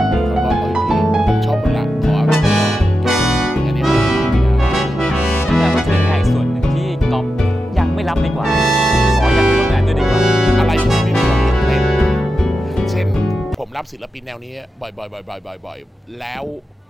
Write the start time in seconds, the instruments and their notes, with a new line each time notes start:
Already playing: upright bass G#1
0.00 grand piano F#5
0.11 upright bass C#2, hollow-body jazz guitar C#3 B3 F4 A4, grand piano F3 A3 B3 F5
0.36 grand piano F#5
0.50 upright bass F2, hollow-body jazz guitar C#3 B3 F4 A4, grand piano G#5
0.75 grand piano B5
0.88 upright bass F#2, grand piano E3 G#3 A3 A5, hollow-body jazz guitar F#3 C#4 E4 A4
1.14 grand piano G#5
1.27 upright bass A2, hollow-body jazz guitar F#3 C#4 E4 A4, grand piano F#5
1.52 grand piano D#5
1.63 hollow-body jazz guitar B2 F#3 A3 D#4, upright bass B2, grand piano D#3 A3 C#4
2.03 hollow-body jazz guitar B2 F#3 A3 D#4, upright bass D#3
2.27 trombone section D#3 F#3 A3, trumpet section F#4 B4 D#5 A5
2.41 upright bass G#2, trombone section B2 D3 G#3 B3 D4 F#4, hollow-body jazz guitar E3 D4 G#4 C#5, trumpet section F#4 B4 D5 G#5
2.80 upright bass F#2, hollow-body jazz guitar E3 D4 G#4 C#5
3.04 trombone section B3 D4 F#4, trumpet section D4 G#4 B4 F#5
3.17 upright bass B1, hollow-body jazz guitar E3 D4 G#4 C#5
3.43 muted upright bass stroke
3.56 upright bass C#2, hollow-body jazz guitar E3 D4 G#4 C#5
3.81 trombone section G3 C#4 E4, trumpet section C#4 G4 B4 E5
3.93 upright bass A1, hollow-body jazz guitar A2 G3 C#4 F#4, trombone section C#3 G3 B3 E4
4.07 upright bass G1
4.20 upright bass E1
4.32 upright bass B1, hollow-body jazz guitar A2 G3 C#4 F#4
4.59 trombone section E3 G3 C#4, trumpet section B3 E4 G4 C#5
4.71 upright bass C#2, hollow-body jazz guitar A2 G3 C#4 F#4, trombone section E3 G3 C#4, trumpet section B3 E4 G4 C#5
4.95 trombone section G3 C#4 E4, trumpet section C#4 G4 B4 E5
5.09 upright bass D2, hollow-body jazz guitar A2 G3 C#4 F#4, trombone section E3 G3 C#4, trumpet section B3 E4 G4 C#5
5.45 upright bass E2, trombone section E3 G#3 B3 E4, hollow-body jazz guitar E3 D4 G#4, trumpet section D#5
5.49 trumpet section D4 G#4 B4 E5, hollow-body jazz guitar C#5
5.72 trombone section B3 D4 F#4, trumpet section D4 G#4 B4 F#5
5.86 upright bass F#2, trombone section B2 D3 G#3, hollow-body jazz guitar E3 D4 G#4 C#5, trumpet section F#4 B4 D5 G#5
6.24 upright bass B2, hollow-body jazz guitar E3 D4 G#4 C#5
6.62 upright bass C#3, hollow-body jazz guitar E3 D4 G#4 C#5
6.99 upright bass B2, trombone section D3 A3 B3, hollow-body jazz guitar B3 F#4 A4 D5
7.38 upright bass F#2, hollow-body jazz guitar B3 F#4 A4 D5
7.76 upright bass E2, hollow-body jazz guitar E3 D4 G#4 C#5, trombone section G#3 C#4
8.16 upright bass D2, hollow-body jazz guitar E3 D4 G#4 C#5
8.43 trombone section C#3 E3 A3, trumpet section G4 C#5 E5 A5
8.52 upright bass C#2, hollow-body jazz guitar A2 G3 C#4 F#4, trombone section C#3 G3 B3
8.92 upright bass B1, hollow-body jazz guitar A2 G3 C#4 F#4
9.21 trombone section C#4 E4 G4, trumpet section E4 B4 C#5 G5
9.31 upright bass G1, hollow-body jazz guitar A2 G3 C#4 F#4
9.70 upright bass F#1, hollow-body jazz guitar A2 G3 C#4 F#4
9.96 trombone section G3 C#4 F#4, trumpet section E4 B4 C#5 F#5
10.08 upright bass A1, hollow-body jazz guitar A2 G3 C#4 F#4
10.46 upright bass G1, hollow-body jazz guitar A2 G3 C#4 F#4
10.72 trombone section G3 C#4 E4, trumpet section C#4 E5
10.76 trumpet section G4 B4
10.83 upright bass A1, hollow-body jazz guitar A2 G3 C#4 F#4, trombone section E3 G3 C#4 A4
10.89 trumpet section B3 E4 G4 C#5
11.11 trombone section E3 G3 C#4, trumpet section B3 E4 G4 C#5
11.22 upright bass B1, hollow-body jazz guitar A2 G3 C#4 F#4
11.49 trombone section G3 C#4 F#4, trumpet section E4 B4 C#5 F#5
11.61 upright bass C#2, hollow-body jazz guitar A2 G3 C#4 F#4
11.99 upright bass D2, hollow-body jazz guitar A2 G3 C#4 F#4
12.37 upright bass E2, hollow-body jazz guitar A2 G3 C#4 F#4
12.76 upright bass G2, hollow-body jazz guitar A2 G3 C#4 F#4
13.14 upright bass G#2, trombone section D3 G#3 C#4 F#4, hollow-body jazz guitar E3 D4 G#4 C#5
13.39 muted upright bass stroke